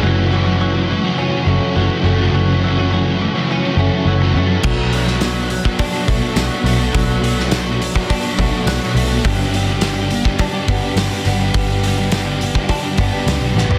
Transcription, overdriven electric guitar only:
X:1
M:4/4
L:1/16
Q:1/4=104
K:Bdor
V:1 name="Overdriven electric guitar"
[F,,C,F,A,CF]2 [F,A,CF] [F,A,CF] [F,,C,F,A,CF] [F,A,CF]2 [F,A,CF]2 [F,A,CF] [F,A,CF] [F,A,CF] [F,,C,F,A,CF]2 [F,A,CF] [F,A,CF] | [F,,C,F,A,CF]2 [F,A,CF] [F,A,CF] [F,,C,F,A,CF] [F,A,CF]2 [F,A,CF]2 [F,A,CF] [F,A,CF] [F,A,CF] [F,,C,F,A,CF]2 [F,A,CF] [F,A,CF] | [B,,F,B,DF]2 [F,B,DF] [B,DF] [B,,F,B,DF] [B,DF]2 [B,DF]2 [B,DF] [F,B,DF] [B,DF] [B,,F,B,DF]2 [F,B,DF] [B,DF] | [B,,F,B,DF]2 [F,B,DF] [B,DF] [B,,F,B,DF] [B,DF]2 [B,DF]2 [B,DF] [F,B,DF] [B,DF] [B,,F,B,DF]2 [F,B,DF] [B,DF] |
[=G,,D,=G,B,D=G]2 [G,B,DG] [G,B,DG] [G,,D,G,B,DG] [G,B,DG]2 [G,B,DG]2 [G,B,DG] [G,B,DG] [G,B,DG] [G,,D,G,B,DG]2 [G,B,DG] [G,B,DG] | [=G,,D,=G,B,D=G]2 [G,B,DG] [G,B,DG] [G,,D,G,B,DG] [G,B,DG]2 [G,B,DG]2 [G,B,DG] [G,B,DG] [G,B,DG] [G,,D,G,B,DG]2 [G,B,DG] [G,B,DG] |]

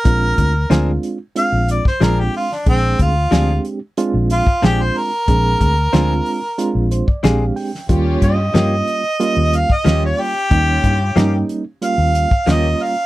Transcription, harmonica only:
X:1
M:4/4
L:1/16
Q:1/4=92
K:Bbmix
V:1 name="Harmonica"
B6 z2 f2 d c B G F D | C2 F4 z4 F2 G c B2- | B8- B2 z6 | z2 e8 f e2 _d G2- |
G6 z2 f4 e2 f2 |]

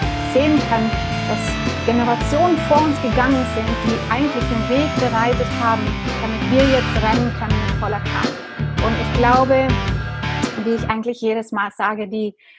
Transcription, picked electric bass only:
X:1
M:4/4
L:1/8
Q:"Swing" 1/4=110
K:Dm
V:1 name="Picked electric bass" clef=bass
D,,, F,,, C,, F,,, A,,,2 F,,,2 | A,,, C,, G,,, C,, E,,2 D,,2 | C,, E,, B,,, E,, G,,2 C,,2 | D,,, C,, D,,, G,,, D,,, D,,, z D,,, |
D,,, C,, D,,, G,,, D,,, D,,, z D,,, |]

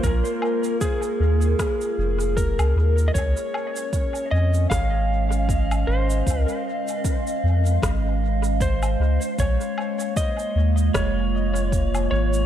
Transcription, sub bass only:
X:1
M:4/4
L:1/16
Q:"Swing 16ths" 1/4=77
K:Bbm
V:1 name="Sub bass" clef=bass
B,,, z4 z E,,2 z2 F,,,3 D,, E,,2 | D,, z4 z F,,2 A,,,6 A,,,2 | D,, z4 z F,,2 A,,,6 D,, z | B,,, z4 z E,,2 F,,,6 A,,,2 |]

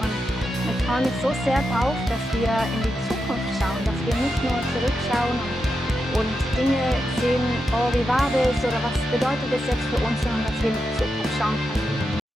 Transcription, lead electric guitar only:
X:1
M:4/4
L:1/16
Q:1/4=118
K:none
V:1 name="Lead electric guitar"
B3 ^c3 ^d4 f4 ^f2 | e2 e2 d2 e8 z2 | f4 d4 c6 c2- | c3 e3 d2 c2 c4 z2 |
f4 d4 c6 c2- | c3 e3 d2 c2 c4 z2 |]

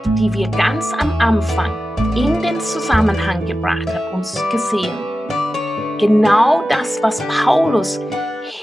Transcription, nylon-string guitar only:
X:1
M:9/8
L:1/8
Q:3/8=42
K:Glyd
V:1 name="Nylon-string guitar"
A, [EAe] E, [EAe] A, [EAc] E, [EAc] [EAc] | G, [B,GB] D, [DGB] B, [DBg] D, [DGB] [DGB] |]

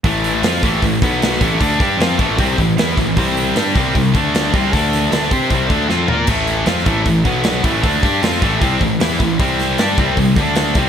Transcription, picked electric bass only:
X:1
M:4/4
L:1/8
Q:1/4=154
K:Am
V:1 name="Picked electric bass" clef=bass
A,,,2 F,, A,,, A,,, B,,,2 A,,, | D,, G,, F,, A,,, C,, A,,, E,, A,,, | C,,2 G,, C,, C,, D,,2 C,, | D,,2 D,, C, C,, D,, F,, _B,, |
A,,,2 F,, A,,, A,,, B,,,2 A,,, | D,, G,, F,, A,,, C,, A,,, E,, A,,, | C,,2 G,, C,, C,, D,,2 C,, |]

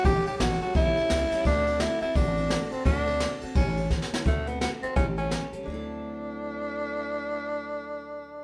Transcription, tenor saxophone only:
X:1
M:4/4
L:1/16
Q:"Swing" 1/4=171
K:Dmix
V:1 name="Tenor saxophone"
G2 G3/2 G/2 F2 F2 E8 | D4 E2 E2 D4- D3/2 D/2 C2 | D6 z2 ^C4 z4 | A,2 B,2 B,2 C2 ^C2 C4 z2 |
D16- | D16 |]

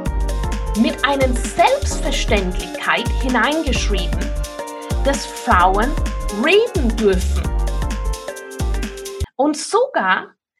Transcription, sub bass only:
X:1
M:4/4
L:1/16
Q:"Swing 16ths" 1/4=130
K:Gm
V:1 name="Sub bass" clef=bass
G,,,3 D,,, z G,,, z8 z D,, | E,,,3 B,,, z E,,, z8 z B,,, | G,,,3 D,,, z G,,, z8 z D,, | E,,,3 B,,, z E,,, z6 z B,,, _D,, z |
G,,,3 D,,, z G,,, z8 z D,, |]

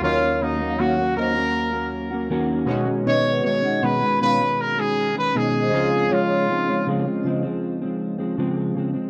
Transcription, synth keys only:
X:1
M:4/4
L:1/8
Q:1/4=79
K:Db
V:1 name="Synth keys"
[E,,G,B,DEf]6- [E,,G,B,DEf] [_C,A,DEG]- | [_C,A,DEG]6- [C,A,DEG] [D,A,DEF]- | [D,A,DEF]6- [D,A,DEF] z |]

